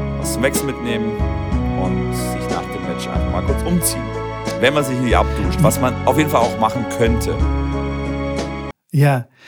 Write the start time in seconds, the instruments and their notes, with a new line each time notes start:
Already playing: fingered electric bass C#2, steel-string acoustic guitar C#3 E3 C#4 D#4 G#4, grand piano C#3 G#3, string section G#4 C#5 D#5 C#6
0.21 steel-string acoustic guitar E3 C#4 D#4 G#4, grand piano E4, closed hi-hat
0.53 steel-string acoustic guitar C#3 E3 C#4 D#4 G#4, grand piano G#4, snare, closed hi-hat
0.87 grand piano G#3, closed hi-hat
1.19 fingered electric bass F#1, steel-string acoustic guitar C#4 D#4 G#4, grand piano E4, kick, closed hi-hat
1.51 fingered electric bass B1, steel-string acoustic guitar B2 D#3 F#3 B3 C#4 F#4, grand piano B2, string section B4 F#5, kick, closed hi-hat
1.84 grand piano F#3, closed hi-hat
2.16 steel-string acoustic guitar F#3 B3 C#4 F#4, grand piano D#4, closed hi-hat
2.49 steel-string acoustic guitar B2 D#3 F#3 B3 C#4 F#4, grand piano F#4, snare, closed hi-hat
2.83 grand piano F#3, closed hi-hat
3.15 fingered electric bass E1, steel-string acoustic guitar F#3 B3 C#4 F#4, grand piano D#4, kick, closed hi-hat
3.48 fingered electric bass A1, steel-string acoustic guitar A2 E3 A3 C#4 E4 A4, grand piano A3, string section A4 C#5 E5, kick, closed hi-hat
3.80 grand piano E4, closed hi-hat
4.12 steel-string acoustic guitar A3 C#4 E4 A4, grand piano A4, closed hi-hat
4.45 steel-string acoustic guitar A2 E3 A3 C#4 E4 A4, grand piano C#5, snare, closed hi-hat
4.79 grand piano E4, closed hi-hat
5.10 fingered electric bass C#2, steel-string acoustic guitar A3 C#4 E4 A4, grand piano A4, kick, closed hi-hat
5.43 fingered electric bass F#1, steel-string acoustic guitar F#2 C#3 F#3 A3 C#4 A4, grand piano F#3, string section F#5 C#6, kick, closed hi-hat
5.76 grand piano C#4, closed hi-hat
6.09 steel-string acoustic guitar F#3 A3 C#4 A4, grand piano A4, closed hi-hat
6.41 steel-string acoustic guitar F#2 C#3 F#3 A3 C#4 A4, grand piano C#5, snare, closed hi-hat
6.74 grand piano C#4, closed hi-hat
7.06 fingered electric bass G#1, steel-string acoustic guitar F#3 A3 C#4 A4, grand piano A4, kick, closed hi-hat
7.39 fingered electric bass C#2, steel-string acoustic guitar C#3 E3 C#4 D#4 G#4, grand piano C#3, string section G#4 C#5 D#5, kick, closed hi-hat
7.72 grand piano G#3, closed hi-hat
8.04 steel-string acoustic guitar E3 C#4 D#4 G#4, grand piano C#4, closed hi-hat
8.36 steel-string acoustic guitar C#3 E3 C#4 D#4 G#4, grand piano E4, snare, closed hi-hat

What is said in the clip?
was zum Wechseln mitnehmen und sich nach dem Match einfach mal kurz umziehen. Wenn man sich nicht abduscht, was man auf jeden Fall auch machen könnte. Ja,